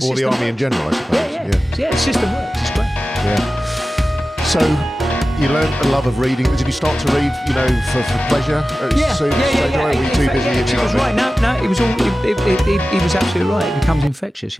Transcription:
0.31 snare
0.71 snare
0.92 snare
1.12 snare
1.52 D#1, kick, ride
1.73 muted overdriven electric guitar stroke
1.89 D#1 D#3 F#3 A#3 D#4 F#4 A#4 C#5, ride
1.93 snare
2.13 D#1 C#5 D#5 F#5, muted overdriven electric guitar stroke, snare, ride
2.53 D#1 G#5, snare, ride
2.65 D#3 F#3 A#3 D#4
2.75 F#1, muted overdriven electric guitar stroke, kick, ride
2.96 D#3 F#3 A#3 D#4
3.15 F#1 F#5, snare, ride
3.27 D#3 F#3 A#3 D#4
3.37 A#1 D#5, snare, ride
3.58 muted overdriven electric guitar stroke
3.77 snare, ride
3.98 D#1, kick, ride
4.19 muted overdriven electric guitar stroke
4.38 D#1 D#3 F#3 A#3 D#4 G#4, snare, ride
4.60 D#1 D#4 G#4, muted overdriven electric guitar stroke, snare, ride
4.80 D#4 G#4
4.99 D#1 A#3 F4 F#4 A#4 C#5, snare, ride
5.10 D#3 F#3 A#3 D#4
5.21 F#1 A#3 F#4, muted overdriven electric guitar stroke, kick, ride
5.42 D#3 F#3 A#3 D#4 F#4
5.61 F#1 F#4, snare, ride
5.72 D#3 F#3 A#3 D#4
5.83 A#1, snare, ride
6.04 muted overdriven electric guitar stroke
6.23 snare, ride
6.44 D#1 D#4 F#4 A#4 C#5, kick, ride
6.66 muted overdriven electric guitar stroke
6.84 D#1 D#3 F#3 A#3 D#4, snare, ride
7.06 D#1 C#5 D#5 F#5, muted overdriven electric guitar stroke, snare, ride
7.45 D#1, snare, ride
7.49 G#5
7.57 D#3 F#3 A#3 D#4
7.68 F#1, muted overdriven electric guitar stroke, kick, ride
7.88 D#3 F#3 A#3 D#4
8.08 F#1 F#5, snare, ride
8.19 D#3 F#3 A#3 D#4
8.30 A#1 D#5, snare, ride
8.50 muted overdriven electric guitar stroke
8.69 snare, ride
8.91 D#1, kick, ride
9.11 muted overdriven electric guitar stroke
9.30 D#1 D#3 F#3 A#3 D#4 F4 F#4 A#4 C#5, snare, ride
9.51 D#1 A#4, muted overdriven electric guitar stroke, snare, ride
9.73 G#4
9.91 D#1 F#4, snare, ride
10.05 D#3 F#3 A#3 D#4
10.13 F#1 F4 F#4 A#4 C#5, muted overdriven electric guitar stroke, kick, snare, ride
10.37 D#3 F#3 A#3 D#4
10.54 F#1, snare, ride
10.67 D#3 F#3 A#3 D#4
10.75 A#1 D#5, snare
10.97 muted overdriven electric guitar stroke, snare
11.17 snare
11.37 B1 C#5, kick, snare, ride
11.59 D#4 G#4 B4, muted overdriven electric guitar stroke
11.76 B1 F#3 B3 D#4 F#4, snare, ride
11.81 A#4
11.98 B1 D#4 G#4 B4, muted overdriven electric guitar stroke, snare, ride
12.37 B1 D#4 F#4 A4 C#5, snare, ride
12.49 F#3 B3 D#4 F#4
12.59 D#2 C#5, muted overdriven electric guitar stroke, kick, ride
12.79 F#3 B3 D#4 F#4
12.99 D#2 B4, snare, ride
13.11 F#3 B3 D#4 F#4
13.20 F#2 A#4, snare, ride
13.41 A4, muted overdriven electric guitar stroke
13.59 D4 F4 G#4 D5, snare, ride
13.82 A#1 D4, kick, snare, ride
14.02 muted overdriven electric guitar stroke

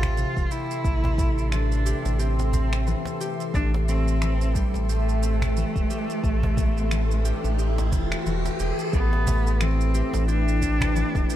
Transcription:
Already playing: A1 E3 A3 C4 F4 G4 A4 E5 C6
0.03 finger snap, cajon bass, shaker
0.17 C3, shaker
0.37 E1, kick, shaker
0.51 E4 G4, shaker
0.71 shaker
0.84 A1 A3, kick, shaker
1.04 cajon bass, cajon slap
1.18 A3, kick, cajon bass, shaker
1.38 shaker
1.52 E3 D4, finger snap, shaker
1.72 shaker
1.86 G4, shaker
2.05 A1, cajon slap, shaker
2.19 C4 G4, shaker
2.39 cajon slap, shaker
2.53 C4, cajon bass, shaker
2.73 finger snap, shaker
2.87 E3, shaker
3.05 cajon slap, shaker
3.21 G4, shaker
3.40 shaker
3.54 A1 A3 D4, kick, riser, shaker
3.74 cajon slap
3.88 A3 C4, shaker
4.08 shaker
4.22 E3, finger snap, shaker
4.41 shaker
4.55 G3 G4, kick, shaker
4.74 A1, cajon slap, shaker
4.89 A3 G4, shaker
5.09 shaker
5.23 C4, shaker
5.42 finger snap, cajon bass, shaker
5.56 E3, shaker
5.76 E1, kick, shaker
5.90 G4, shaker
6.10 shaker
6.24 A1 A3, kick, shaker
6.43 cajon bass, cajon slap
6.57 A3, kick, cajon bass, cajon slap, shaker
6.77 shaker
6.91 E3, finger snap, shaker
7.11 shaker
7.25 G4, shaker
7.44 A1, cajon slap, shaker
7.59 G4, shaker
7.78 cajon slap, shaker
7.92 E1 C4, kick, cajon bass, shaker
8.12 finger snap, shaker
8.26 E1 E3, shaker
8.46 cajon slap, shaker
8.60 E1 G4, shaker
8.79 shaker
8.93 A1 A3 B3 E4 B4, kick, shaker
9.13 cajon slap
9.27 A3, cajon bass, shaker
9.47 shaker
9.61 E3 C4, finger snap, shaker
9.81 shaker
9.94 G4, shaker
10.14 A1, cajon slap, shaker
10.28 D4 G4, shaker
10.48 shaker
10.62 C4, kick, shaker
10.81 finger snap, cajon bass, shaker
10.95 E3, shaker
11.15 E1, kick, cajon slap, shaker
11.30 G4, shaker

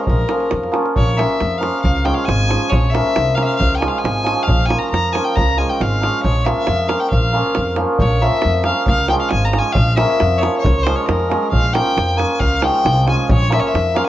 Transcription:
Already playing: F3 G#3
0.05 A#4, davul low
0.09 A#1
0.29 F3 A#3 C#4 F4, davul high
0.40 davul high
0.51 F2, davul high
0.63 davul high
0.72 F3 A#3 C#4 F4, davul high
0.86 davul high
0.96 A#1 C#5, davul low
1.09 davul high
1.17 F3 A#3 C#4 F4 E5, davul high
1.30 davul high
1.40 F2, davul high
1.58 F3 A#3 C#4 F4 F5
1.63 davul high
1.82 C#2 F5, davul low
1.97 davul high
2.04 F3 G#3 C#4 F4 G5, davul high
2.14 F5, davul high
2.25 G#1 G#5, davul high
2.49 F3 G#3 C#4 F4, davul high
2.69 A#1 C#5, davul low
2.84 davul high
2.91 F3 A#3 E5
2.95 C#4 F4, davul high
3.06 davul high
3.16 C2, davul high
3.35 F3 A#3 C#4 F4 F5, davul high
3.43 E5 F5
3.55 F5
3.60 C#2, davul low
3.72 G5, davul high
3.79 F3 G#3 C#4 F4 G#5, davul high
3.88 F5
3.95 G#5, davul high
4.04 G#1, davul high
4.17 davul high
4.24 F3 G#3 C#4 F4, davul high
4.39 davul high
4.43 F5
4.48 A#1, davul low
4.61 davul high
4.66 F3 A#3 G#5
4.70 C#4 F4, davul high
4.79 A#5
4.84 davul high
4.90 F2 A#5
4.94 davul high
5.13 F3 A#3 C#4 F4 G#5, davul high
5.24 G5
5.36 C#2 A#5, davul low
5.49 davul high
5.57 F3 G#3 C#4 F4 G#5
5.69 G5, davul high
5.80 G#1 F5, davul high
6.01 F3 G#3 C#4 F4, davul high
6.23 A#1 C#5, davul low
6.44 F3 A#3 C#4 F4 E5, davul high
6.58 davul high
6.67 F2, davul high
6.87 F3 A#3 C#4 F4 F5, davul high
7.00 G5
7.10 A#1 F5, davul low
7.33 F3 A#3 C#4 F4
7.46 davul high
7.55 F2, davul high
7.67 davul high
7.76 F3 A#3 C#4 F4, davul high
7.99 A#1 C#5, davul low
8.10 davul high
8.21 F3 A#3 C#4 F4 E5
8.32 davul high
8.42 F2, davul high
8.64 F3 A#3 C#4 F4 F5, davul high
8.86 C#2 F5, davul low
8.98 davul high
9.08 F3 G#3 C#4 F4 G5, davul high
9.21 F5, davul high
9.29 G#1 G#5, davul high
9.45 A#5
9.53 F3 G#3 C#4 F4, davul high
9.59 G#5
9.72 A#1 F5, davul low
9.96 F3 A#3 C#4 F4 E5, davul high
10.10 davul high
10.20 F2, davul high
10.38 F3 A#3 C#5
10.42 C#4 F4, davul high
10.59 C#5
10.64 C#2, davul low
10.77 davul high
10.83 F3 G#3 C5, davul high
10.87 C#4 F4
10.96 C#5
11.06 F2 A#4, davul high
11.20 davul high
11.29 F3 G#3 C#4 F4, davul high
11.43 davul high
11.51 A#1 F5, davul low
11.65 davul high
11.73 F3 A#3 C#4 F4 G5, davul high
11.87 davul high
11.97 F2, davul high
12.16 F3 A#3 C#4 F4 G#5, davul high
12.39 C#2 F5, davul low
12.53 davul high
12.62 F3 G#3 C#4 F4 G5, davul high
12.75 davul high
12.85 C2, davul high
13.05 F3 G#3 C#4 F4 G#5, davul high
13.29 A#1 C#5, davul low
13.41 davul high
13.50 F3 A#3 C#4 F4 E5, davul high
13.60 C#5
13.65 E5, davul high
13.74 F2, davul high
13.94 F3 A#3 C#4 F4 F5, davul high

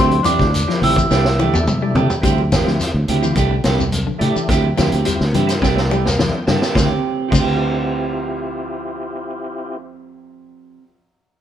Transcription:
Already playing: D2 D3 F3 C4 E4 G4 C6
0.11 closed hi-hat, high conga
0.23 E3 F3 C4 D4 E4 G4 D6, closed hi-hat, high conga, shekere
0.39 D2 C4 E4 F4 G4, kick, snare, shekere
0.54 closed hi-hat, high conga, shekere
0.68 F3 C4 E4 F4 G4, snare
0.82 A1 F3 C4 E4 G4 E6, open hi-hat, low conga, shekere
0.96 E3, kick, closed hi-hat, shekere
1.10 C2 E3 A3 D4 G4, snare, high conga, shekere
1.25 snare
1.39 E3 A3 D4 G4, high conga, shekere
1.53 E2 A3 D4 E4 G4, high tom, shekere
1.67 mid tom, high conga, shekere
1.81 G3 A3 D4 E4 G4
1.95 C3 A3 D4 G4, floor tom, low conga, shekere
2.10 floor tom, shekere
2.22 D2 G3 C4 E4 F4 G4, muted clean electric guitar stroke, kick, closed hi-hat, shekere
2.38 high conga
2.52 A1 F3 C4 E4 G4, snare, closed hi-hat, high conga, shekere
2.64 D2 F3 C4 E4 F4 G4, snare
2.68 shekere
2.80 snare, closed hi-hat, shekere
2.94 D2
3.08 D2 F3 C4 E4 G4, closed hi-hat, low conga, shekere
3.22 E3 C4 E4 F4 G4, shekere
3.35 C2 E3 A3 D4 G4, kick, closed hi-hat, high conga, shekere
3.51 D3
3.64 C2 E3 A3 D4 G4, snare, closed hi-hat, high conga, shekere
3.79 C3, shekere
3.92 closed hi-hat, high conga, shekere
4.07 D3
4.18 A2 E3 A3 D4 E4 G4, closed hi-hat, low conga, shekere
4.36 E3, muted fingered electric bass stroke, shekere
4.49 D2 F3 C4 E4 G4, kick, snare, closed hi-hat, shekere
4.63 high conga
4.77 D2 F3 C4 E4 G4, snare, closed hi-hat, high conga, shekere
4.92 D2 C4 G4, closed hi-hat, shekere
5.05 G3 C4 E4 F4 G4, closed hi-hat, high conga, shekere
5.20 D2, snare
5.33 G2 E3 F3 C4 E4 G4, closed hi-hat, low conga, shekere
5.47 C4 E4 F4 A4, snare, closed hi-hat, shekere
5.62 C2 C3 E3 A3 D4 G4, kick, snare, shekere
5.75 A3 D4 E4 G4, snare
5.90 E3 G3 A3 G4 D5, high conga, shekere
6.05 F5, snare, shekere
6.18 E3 A3 D4 E4 G4 G5, snare, high conga, shekere
6.47 G2 D3 E3 A3 D4 G4 A5, snare, low conga, shekere
6.61 A3 D4 E4 G4 A4, snare, shekere
6.71 F3 C4 E4 F4 G4
6.75 D2 D3 C4, kick, snare, low conga, shekere
6.83 G4
7.28 D2 F3 C4 E4 F4 G4, kick
7.33 D3 C4, crash, low conga, shekere
7.40 G4

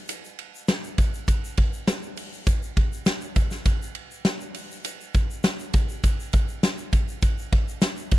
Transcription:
0.09 hi-hat pedal, ride, shaker
0.24 shaker
0.39 ride
0.55 shaker
0.68 snare, ride, shaker
0.84 shaker
0.98 kick, ride, shaker
1.14 shaker
1.28 kick, ride, shaker
1.45 shaker
1.57 kick, ride
1.73 shaker
1.87 snare, ride, shaker
2.03 shaker
2.17 open hi-hat, ride, shaker
2.33 shaker
2.47 kick, hi-hat pedal, ride, shaker
2.63 shaker
2.77 kick, ride
2.93 shaker
3.06 snare, ride, shaker
3.21 shaker
3.36 kick, ride, shaker
3.51 snare, shaker
3.65 kick, ride, shaker
3.82 shaker
3.95 ride
4.11 shaker
4.25 snare, ride, shaker
4.41 shaker
4.54 open hi-hat, ride, shaker
4.71 shaker
4.85 hi-hat pedal, ride, shaker
5.01 shaker
5.14 kick, ride, shaker
5.31 shaker
5.44 snare, ride, shaker
5.59 shaker
5.73 kick, ride, shaker
5.89 shaker
6.04 kick, ride, shaker
6.20 shaker
6.33 kick, ride, shaker
6.48 shaker
6.63 snare, ride, shaker
6.78 shaker
6.93 kick, ride, shaker
7.08 shaker
7.22 kick, ride, shaker
7.38 shaker
7.52 kick, ride
7.68 shaker
7.82 snare, ride, shaker
7.97 shaker
8.11 kick, ride, shaker

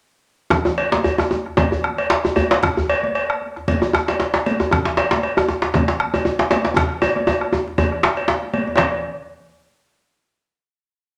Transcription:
0.50 bombo rim, bombo low, djembe tone, djembe bass, low conga
0.65 djembe tone
0.78 bombo rim, cowbell, high conga
0.92 djembe slap, high conga
1.04 cowbell, djembe bass
1.18 bombo rim, djembe tone
1.31 djembe tone, high conga
1.45 bombo rim, djembe slap, djembe tone
1.57 bombo low, cowbell, djembe slap, high conga, djembe bass, low conga
1.72 djembe bass
1.84 bombo rim
1.98 cowbell, djembe slap, high conga
2.10 djembe slap
2.25 bombo rim, djembe tone
2.36 cowbell, high conga, djembe bass
2.51 djembe slap, high conga, djembe tone
2.63 bombo rim, bombo low, djembe tone, low conga, djembe bass
2.77 djembe bass
2.89 bombo rim, cowbell, high conga
3.03 djembe slap, high conga
3.15 cowbell
3.30 bombo rim
3.41 djembe slap, high conga
3.56 bombo rim, djembe slap, djembe tone
3.68 bombo low, cowbell, high conga, low conga, djembe bass
3.82 djembe tone
3.93 bombo rim, djembe tone
4.08 cowbell, djembe slap, high conga
4.20 djembe slap
4.34 bombo rim, djembe slap
4.46 cowbell, high conga
4.59 djembe slap, djembe tone
4.71 bombo rim, bombo low, djembe tone, djembe bass, low conga
4.85 djembe slap
4.97 bombo rim, cowbell, djembe slap, high conga
5.11 djembe slap, high conga
5.23 cowbell
5.37 bombo rim, djembe tone
5.48 djembe tone, high conga
5.62 bombo rim, djembe slap
5.64 djembe slap, djembe tone
5.74 bombo low, cowbell, djembe slap, high conga, low conga, djembe bass
5.88 djembe slap
6.00 bombo rim
6.14 cowbell, djembe slap, djembe tone, high conga
6.25 djembe tone
6.39 bombo rim, djembe slap
6.51 cowbell, djembe slap, high conga
6.65 djembe slap, high conga, djembe tone
6.76 bombo rim, bombo low, djembe slap, djembe tone, low conga, djembe bass
6.91 bombo rim
7.02 cowbell, djembe tone, high conga
7.16 bombo rim, djembe slap, high conga
7.27 cowbell, djembe tone
7.41 bombo rim
7.53 djembe tone
7.68 djembe slap, djembe tone
7.78 bombo low, cowbell, djembe slap, high conga, djembe tone, low conga, djembe bass
7.92 bombo rim
8.03 bombo rim, djembe slap
8.17 cowbell, djembe slap, high conga
8.28 djembe slap
8.43 bombo rim, high conga
8.53 bombo rim, cowbell, djembe slap, high conga
8.67 djembe slap, djembe tone
8.77 bombo low, cowbell, djembe slap, djembe bass, low conga

